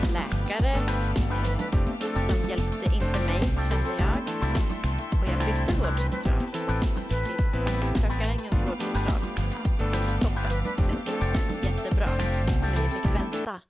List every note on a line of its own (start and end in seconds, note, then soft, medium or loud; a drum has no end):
0.00 0.13 F3 medium
0.00 0.70 A3 medium
0.00 0.70 B3 medium
0.00 0.71 D4 medium
0.00 0.71 G4 medium
0.00 1.70 B4 medium
0.00 3.67 F5 medium
0.00 1.70 G5 medium
0.00 3.67 D6 medium
0.00 kick loud
0.00 snare loud
0.00 closed hi-hat medium
0.00 tambourine soft
0.00 maracas soft
0.17 0.23 F4 medium
0.17 muted clean electric guitar stroke medium
0.17 closed hi-hat soft
0.17 tambourine soft
0.17 low conga medium
0.31 0.44 G1 loud
0.31 0.45 F3 medium
0.31 finger snap medium
0.31 muted clean electric guitar stroke soft
0.31 open hi-hat loud
0.31 tambourine medium
0.31 maracas loud
0.46 0.51 B3 medium
0.46 closed hi-hat soft
0.46 tambourine soft
0.46 maracas medium
0.59 0.69 F3 medium
0.59 muted fingered electric bass stroke soft
0.59 kick loud
0.59 closed hi-hat medium
0.59 tambourine soft
0.59 maracas soft
0.73 1.12 G1 medium
0.73 1.69 A3 loud
0.73 1.69 B3 medium
0.73 0.80 D4 medium
0.73 1.70 D4 medium
0.73 1.70 A4 loud
0.73 closed hi-hat soft
0.87 0.98 F3 medium
0.87 1.09 D4 loud
0.87 1.09 F4 loud
0.87 1.09 G4 loud
0.87 1.10 B4 loud
0.87 finger snap medium
0.87 open hi-hat loud
0.87 tambourine medium
0.87 maracas medium
1.02 1.08 F4 medium
1.02 closed hi-hat soft
1.02 tambourine soft
1.02 maracas soft
1.16 1.55 G1 medium
1.16 1.26 F3 medium
1.16 kick loud
1.16 snare loud
1.16 closed hi-hat medium
1.16 tambourine soft
1.16 high conga medium
1.16 maracas soft
1.30 1.36 B3 medium
1.30 1.44 D4 medium
1.30 1.44 F4 medium
1.30 1.44 G4 medium
1.30 1.45 B4 loud
1.30 closed hi-hat soft
1.44 1.58 F3 medium
1.44 1.54 B4 medium
1.44 open hi-hat loud
1.44 tambourine medium
1.44 maracas loud
1.59 1.64 D4 medium
1.59 1.68 B4 medium
1.59 muted clean electric guitar stroke soft
1.59 closed hi-hat soft
1.59 tambourine soft
1.59 low conga medium
1.59 maracas medium
1.72 1.85 F1 loud
1.72 1.82 F3 medium
1.72 1.89 A3 loud
1.72 1.89 C4 medium
1.72 1.90 D4 medium
1.72 1.90 G4 loud
1.72 3.69 A4 medium
1.72 8.48 G5 medium
1.72 kick loud
1.72 closed hi-hat medium
1.72 tambourine soft
1.72 maracas soft
1.87 1.93 A3 medium
1.87 closed hi-hat soft
1.87 high conga loud
2.00 2.11 F3 medium
2.00 2.97 A3 medium
2.00 2.97 C4 medium
2.00 2.97 D4 medium
2.00 2.80 A4 medium
2.00 2.98 A4 medium
2.00 open hi-hat loud
2.00 tambourine medium
2.00 maracas loud
2.15 2.27 F1 loud
2.15 2.21 C4 medium
2.15 2.29 D4 loud
2.15 2.29 F4 loud
2.15 2.29 G4 loud
2.15 2.30 A4 loud
2.15 closed hi-hat soft
2.15 tambourine soft
2.15 maracas medium
2.29 2.39 F3 medium
2.29 kick loud
2.29 snare loud
2.29 closed hi-hat medium
2.29 tambourine soft
2.29 maracas soft
2.43 2.49 D4 medium
2.43 muted clean electric guitar stroke medium
2.43 closed hi-hat soft
2.43 tambourine soft
2.43 low conga medium
2.57 2.70 F1 loud
2.57 2.71 F3 medium
2.57 muted clean electric guitar stroke soft
2.57 open hi-hat loud
2.57 tambourine medium
2.57 high conga medium
2.57 maracas loud
2.71 2.78 A3 medium
2.71 closed hi-hat soft
2.71 tambourine soft
2.71 maracas medium
2.85 2.96 F3 medium
2.85 kick loud
2.85 closed hi-hat medium
2.85 tambourine soft
2.85 maracas soft
3.00 3.42 F1 medium
3.00 3.69 A3 medium
3.00 3.69 C4 medium
3.00 3.06 C4 medium
3.00 3.69 D4 medium
3.00 3.70 C5 loud
3.00 closed hi-hat soft
3.13 3.24 F3 medium
3.13 3.35 D4 loud
3.13 3.35 F4 loud
3.13 3.36 G4 loud
3.13 3.36 A4 loud
3.13 finger snap medium
3.13 open hi-hat loud
3.13 tambourine medium
3.13 low conga medium
3.13 maracas medium
3.29 3.34 D4 medium
3.29 closed hi-hat soft
3.29 tambourine soft
3.29 maracas soft
3.42 3.81 C2 loud
3.42 3.53 F3 medium
3.42 kick loud
3.42 snare loud
3.42 closed hi-hat medium
3.42 tambourine soft
3.42 high conga medium
3.42 maracas soft
3.56 3.63 A3 medium
3.56 3.70 D4 medium
3.56 3.71 F4 medium
3.56 3.70 G4 medium
3.56 3.71 A4 loud
3.56 closed hi-hat soft
3.70 3.85 E3 medium
3.70 4.27 C4 loud
3.70 4.27 E4 medium
3.70 4.28 G4 medium
3.70 3.80 A4 loud
3.70 6.23 A4 medium
3.70 4.28 A4 loud
3.70 6.23 E5 medium
3.70 6.23 C6 medium
3.70 open hi-hat loud
3.70 tambourine medium
3.70 maracas medium
3.84 3.91 C4 medium
3.84 3.94 A4 medium
3.84 closed hi-hat soft
3.84 tambourine soft
3.84 maracas medium
3.98 4.11 C2 loud
3.98 4.09 E3 medium
3.98 4.15 A3 loud
3.98 4.15 D4 medium
3.98 4.16 E4 medium
3.98 4.16 G4 loud
3.98 kick loud
3.98 closed hi-hat medium
3.98 tambourine soft
3.98 maracas soft
4.13 4.19 A3 medium
4.13 closed hi-hat soft
4.13 high conga loud
4.26 4.37 E3 medium
4.26 5.23 A3 medium
4.26 5.23 D4 medium
4.26 5.23 E4 medium
4.26 5.24 A4 medium
4.26 open hi-hat loud
4.26 tambourine medium
4.26 maracas loud
4.41 4.53 C2 loud
4.41 4.55 C4 loud
4.41 4.48 C4 medium
4.41 4.56 E4 loud
4.41 4.56 G4 loud
4.41 4.56 A4 loud
4.41 snare soft
4.41 closed hi-hat soft
4.41 tambourine soft
4.41 maracas medium
4.55 4.66 E3 medium
4.55 kick loud
4.55 snare loud
4.55 closed hi-hat medium
4.55 tambourine soft
4.55 maracas soft
4.70 4.76 E4 medium
4.70 muted clean electric guitar stroke medium
4.70 closed hi-hat soft
4.70 tambourine soft
4.70 low conga medium
4.83 4.96 C2 loud
4.83 4.98 E3 medium
4.83 finger snap medium
4.83 muted clean electric guitar stroke soft
4.83 open hi-hat loud
4.83 tambourine medium
4.83 high conga medium
4.83 maracas loud
4.98 5.04 A3 medium
4.98 closed hi-hat soft
4.98 tambourine soft
4.98 maracas soft
5.11 5.22 E3 medium
5.11 muted fingered electric bass stroke soft
5.11 kick loud
5.11 closed hi-hat medium
5.11 tambourine soft
5.11 maracas soft
5.26 5.65 C2 medium
5.26 6.22 A3 loud
5.26 5.32 C4 medium
5.26 6.23 C4 loud
5.26 6.22 D4 medium
5.26 6.22 E4 medium
5.26 closed hi-hat soft
5.40 5.51 E3 medium
5.40 5.62 C4 loud
5.40 5.62 E4 loud
5.40 5.62 G4 loud
5.40 5.62 A4 loud
5.40 finger snap medium
5.40 open hi-hat loud
5.40 tambourine medium
5.40 maracas medium
5.55 5.61 E4 medium
5.55 closed hi-hat soft
5.55 tambourine soft
5.55 maracas soft
5.68 5.79 E3 medium
5.68 kick loud
5.68 snare loud
5.68 closed hi-hat medium
5.68 tambourine soft
5.68 high conga loud
5.68 maracas soft
5.82 5.89 A3 medium
5.82 5.97 C4 medium
5.82 5.97 E4 medium
5.82 5.97 G4 medium
5.82 5.97 B4 loud
5.82 closed hi-hat soft
5.97 6.11 E3 medium
5.97 6.06 B4 medium
5.97 open hi-hat loud
5.97 tambourine medium
5.97 maracas medium
6.11 6.18 C4 medium
6.11 6.20 B4 medium
6.11 muted clean electric guitar stroke soft
6.11 closed hi-hat soft
6.11 tambourine soft
6.11 low conga medium
6.11 maracas soft
6.25 6.38 A1 loud
6.25 6.36 E3 medium
6.25 6.42 B3 loud
6.25 6.42 C4 medium
6.25 6.42 E4 medium
6.25 6.42 G4 loud
6.25 10.74 B4 medium
6.25 8.50 A5 medium
6.25 kick loud
6.25 closed hi-hat medium
6.25 tambourine soft
6.25 maracas soft
6.40 6.46 A3 medium
6.40 closed hi-hat soft
6.40 high conga loud
6.53 6.64 E3 medium
6.53 7.50 C4 medium
6.53 7.50 E4 medium
6.53 7.50 A4 loud
6.53 7.49 B4 medium
6.53 open hi-hat loud
6.53 tambourine medium
6.53 maracas medium
6.67 6.80 A1 loud
6.67 6.74 B3 medium
6.67 6.81 C4 loud
6.67 6.82 G4 loud
6.67 6.82 A4 loud
6.67 6.82 B4 loud
6.67 closed hi-hat soft
6.67 tambourine soft
6.67 maracas medium
6.81 6.92 E3 medium
6.81 kick loud
6.81 snare loud
6.81 closed hi-hat medium
6.81 tambourine soft
6.81 maracas soft
6.96 7.03 C4 medium
6.96 muted clean electric guitar stroke medium
6.96 closed hi-hat soft
6.96 tambourine soft
6.96 low conga medium
7.09 7.23 A1 loud
7.09 7.24 E3 medium
7.09 7.67 B4 medium
7.09 muted clean electric guitar stroke soft
7.09 open hi-hat loud
7.09 tambourine medium
7.09 maracas loud
7.25 7.31 A3 medium
7.25 closed hi-hat soft
7.25 tambourine soft
7.25 maracas soft
7.38 7.49 E3 medium
7.38 kick loud
7.38 closed hi-hat medium
7.38 tambourine soft
7.38 maracas soft
7.53 7.92 A1 medium
7.53 7.79 B3 medium
7.53 7.59 B3 medium
7.53 7.79 C4 medium
7.53 7.79 E4 medium
7.53 7.79 B4 loud
7.53 closed hi-hat soft
7.66 7.73 G3 loud
7.66 7.88 C4 loud
7.66 7.88 G4 loud
7.66 7.88 A4 loud
7.66 7.89 B4 loud
7.66 finger snap medium
7.66 open hi-hat loud
7.66 tambourine medium
7.66 low conga medium
7.66 maracas medium
7.81 7.94 A3 medium
7.81 7.97 B3 medium
7.81 7.97 C4 medium
7.81 7.97 E4 medium
7.81 7.98 G4 loud
7.81 finger snap medium
7.81 closed hi-hat soft
7.81 tambourine soft
7.81 maracas medium
7.95 8.34 A1 loud
7.95 8.01 B3 medium
7.95 kick loud
7.95 snare loud
7.95 closed hi-hat medium
7.95 tambourine soft
7.95 high conga medium
7.95 maracas soft
8.09 8.19 B3 loud
8.09 8.23 C4 medium
8.09 8.23 G4 medium
8.09 8.24 A4 medium
8.09 8.24 B4 loud
8.09 closed hi-hat soft
8.23 8.30 A3 medium
8.23 open hi-hat loud
8.23 tambourine medium
8.23 maracas medium
8.37 8.48 A3 medium
8.37 muted clean electric guitar stroke soft
8.37 closed hi-hat soft
8.37 tambourine soft
8.37 maracas soft
8.51 8.64 G1 loud
8.51 8.62 F3 medium
8.51 8.68 A3 medium
8.51 8.69 B3 medium
8.51 8.69 D4 medium
8.51 8.69 F4 loud
8.51 12.72 F5 medium
8.51 13.45 G5 medium
8.51 12.72 D6 medium
8.51 kick loud
8.51 closed hi-hat medium
8.51 tambourine soft
8.51 maracas soft
8.66 8.72 B3 medium
8.66 closed hi-hat soft
8.66 high conga loud
8.79 8.90 F3 medium
8.79 9.76 A3 medium
8.79 9.76 B3 medium
8.79 9.76 D4 medium
8.79 9.77 G4 medium
8.79 open hi-hat loud
8.79 tambourine medium
8.79 maracas medium
8.94 9.06 G1 loud
8.94 9.08 D4 loud
8.94 9.01 D4 medium
8.94 9.08 F4 loud
8.94 9.08 G4 loud
8.94 9.09 B4 loud
8.94 snare soft
8.94 closed hi-hat soft
8.94 tambourine soft
8.94 maracas soft
9.08 9.19 F3 medium
9.08 kick loud
9.08 snare loud
9.08 closed hi-hat medium
9.08 tambourine soft
9.08 maracas soft
9.22 9.29 F4 medium
9.22 muted clean electric guitar stroke medium
9.22 closed hi-hat soft
9.22 tambourine soft
9.22 low conga medium
9.36 9.49 G1 loud
9.36 9.50 F3 medium
9.36 finger snap medium
9.36 muted clean electric guitar stroke soft
9.36 open hi-hat loud
9.36 tambourine medium
9.36 maracas medium
9.51 9.57 B3 medium
9.51 closed hi-hat soft
9.51 tambourine soft
9.51 maracas soft
9.65 9.75 F3 medium
9.65 muted fingered electric bass stroke soft
9.65 kick loud
9.65 closed hi-hat medium
9.65 tambourine soft
9.65 maracas soft
9.79 10.18 G1 medium
9.79 10.75 A3 loud
9.79 10.75 B3 medium
9.79 9.85 D4 medium
9.79 10.75 D4 medium
9.79 10.75 A4 loud
9.79 closed hi-hat soft
9.92 10.03 F3 medium
9.92 10.14 D4 loud
9.92 10.15 F4 loud
9.92 10.15 G4 loud
9.92 10.15 B4 loud
9.92 finger snap medium
9.92 open hi-hat loud
9.92 tambourine medium
9.92 maracas loud
10.08 10.13 F4 medium
10.08 closed hi-hat soft
10.08 tambourine soft
10.08 maracas soft
10.21 10.61 G1 medium
10.21 10.32 F3 medium
10.21 kick loud
10.21 snare loud
10.21 closed hi-hat medium
10.21 tambourine soft
10.21 high conga loud
10.21 maracas soft
10.35 10.42 B3 medium
10.35 10.49 D4 medium
10.35 10.50 F4 medium
10.35 10.50 G4 medium
10.35 10.50 B4 loud
10.35 closed hi-hat soft
10.50 10.64 F3 medium
10.50 10.59 B4 medium
10.50 open hi-hat loud
10.50 tambourine medium
10.50 maracas medium
10.64 10.70 D4 medium
10.64 10.73 B4 medium
10.64 muted clean electric guitar stroke soft
10.64 closed hi-hat soft
10.64 tambourine soft
10.64 low conga medium
10.64 maracas medium
10.78 10.90 F1 loud
10.78 10.88 F3 medium
10.78 10.95 A3 loud
10.78 10.95 C4 medium
10.78 10.95 D4 medium
10.78 10.95 G4 loud
10.78 13.45 A4 medium
10.78 kick loud
10.78 closed hi-hat medium
10.78 tambourine soft
10.78 maracas soft
10.93 10.99 A3 medium
10.93 closed hi-hat soft
10.93 high conga loud
11.06 11.17 F3 medium
11.06 12.02 A3 medium
11.06 12.03 C4 medium
11.06 12.03 D4 medium
11.06 11.86 A4 medium
11.06 12.03 A4 loud
11.06 open hi-hat loud
11.06 tambourine medium
11.06 maracas loud
11.20 11.32 F1 loud
11.20 11.27 C4 medium
11.20 11.34 D4 loud
11.20 11.35 F4 loud
11.20 11.35 G4 loud
11.20 11.35 A4 loud
11.20 closed hi-hat soft
11.20 tambourine soft
11.20 maracas medium
11.34 11.45 F3 medium
11.34 kick loud
11.34 snare loud
11.34 closed hi-hat medium
11.34 tambourine soft
11.34 maracas soft
11.49 11.55 D4 medium
11.49 muted clean electric guitar stroke medium
11.49 closed hi-hat soft
11.49 tambourine soft
11.49 low conga medium
11.62 11.75 F1 loud
11.62 11.77 F3 medium
11.62 muted clean electric guitar stroke soft
11.62 open hi-hat loud
11.62 tambourine medium
11.62 high conga medium
11.62 maracas medium
11.77 11.83 A3 medium
11.77 closed hi-hat soft
11.77 tambourine soft
11.77 maracas soft
11.91 12.02 F3 medium
11.91 kick loud
11.91 closed hi-hat medium
11.91 tambourine soft
11.91 maracas soft
12.05 12.48 F1 medium
12.05 12.74 A3 medium
12.05 12.75 C4 medium
12.05 12.12 C4 medium
12.05 12.75 D4 medium
12.05 12.75 C5 loud
12.05 closed hi-hat soft
12.19 12.30 F3 medium
12.19 12.41 D4 loud
12.19 12.41 F4 loud
12.19 12.41 G4 loud
12.19 12.41 A4 loud
12.19 finger snap medium
12.19 open hi-hat loud
12.19 tambourine medium
12.19 low conga medium
12.19 maracas medium
12.34 12.40 D4 medium
12.34 closed hi-hat soft
12.34 tambourine soft
12.34 maracas medium
12.47 12.87 C2 loud
12.47 12.58 F3 medium
12.47 kick loud
12.47 snare loud
12.47 closed hi-hat medium
12.47 tambourine soft
12.47 high conga medium
12.47 maracas soft
12.62 12.68 A3 medium
12.62 12.75 D4 loud
12.62 12.76 F4 medium
12.62 12.75 G4 medium
12.62 12.76 A4 loud
12.62 closed hi-hat soft
12.75 12.90 E3 medium
12.75 13.32 C4 loud
12.75 13.33 E4 medium
12.75 13.33 G4 medium
12.75 12.86 A4 medium
12.75 13.33 A4 loud
12.75 13.45 E5 medium
12.75 open hi-hat loud
12.75 tambourine medium
12.75 maracas medium
12.91 12.97 C4 medium
12.91 13.00 A4 medium
12.91 closed hi-hat soft
12.91 tambourine soft
12.91 maracas soft
13.04 13.17 C2 loud
13.04 13.15 E3 medium
13.04 13.21 A3 loud
13.04 13.21 D4 medium
13.04 13.21 E4 medium
13.04 13.22 G4 loud
13.04 kick loud
13.04 closed hi-hat medium
13.04 tambourine soft
13.04 maracas soft
13.19 13.25 A3 medium
13.19 closed hi-hat soft
13.19 high conga medium
13.32 13.43 E3 medium
13.32 13.45 A3 medium
13.32 13.45 D4 medium
13.32 13.45 E4 medium
13.32 13.45 A4 loud
13.32 open hi-hat loud
13.32 tambourine medium
13.32 maracas medium